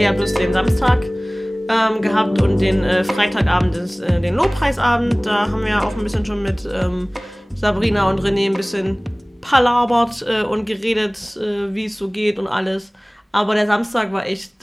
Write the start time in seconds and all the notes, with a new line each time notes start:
Already playing: G3 D4 F#4 A4 B4
0.00 G1 B4
0.18 A4, shaker
0.34 finger snap, snare, closed hi-hat, shaker
0.53 shaker
0.65 kick, shaker
0.85 kick, shaker
2.01 G3 D4 F#4
2.06 A4 D5
2.32 G3 D4
2.38 G1 F#4 A4, kick, closed hi-hat, shaker
2.45 B4
2.57 shaker
2.71 shaker
2.92 shaker
3.07 finger snap, snare, closed hi-hat, shaker
3.26 shaker
3.38 A1, kick, shaker
3.61 kick
3.75 closed hi-hat, shaker
3.97 shaker
4.08 F#1, kick, shaker
4.27 shaker
4.42 G1, finger snap, snare, closed hi-hat, shaker
4.60 shaker
4.77 F#1, shaker
5.05 G3 D4
5.11 F#4, kick, closed hi-hat, shaker
5.16 A4 B4
5.30 shaker
5.44 G1, shaker
5.65 shaker
5.80 finger snap, snare, closed hi-hat, shaker
5.99 shaker
6.11 kick, shaker
6.47 kick, closed hi-hat, shaker
6.69 shaker
6.81 kick, shaker
7.00 shaker
7.15 finger snap, snare, closed hi-hat, shaker
7.32 shaker
7.50 F#1, shaker
7.78 F3 C4
7.83 F1 E4, kick, closed hi-hat
7.88 G4 A4
8.53 finger snap, snare, closed hi-hat
8.86 G1, kick
9.06 kick
9.20 closed hi-hat
9.54 E1, kick
9.88 F1, finger snap, snare, closed hi-hat
10.23 C2
10.52 E3 D4, closed hi-hat
10.57 D2 E4, kick
10.62 F4 C#5
10.69 F#4
10.92 D2
11.25 finger snap, snare, closed hi-hat
11.59 kick
11.79 kick
11.92 closed hi-hat
12.60 finger snap, snare, closed hi-hat
12.96 C#2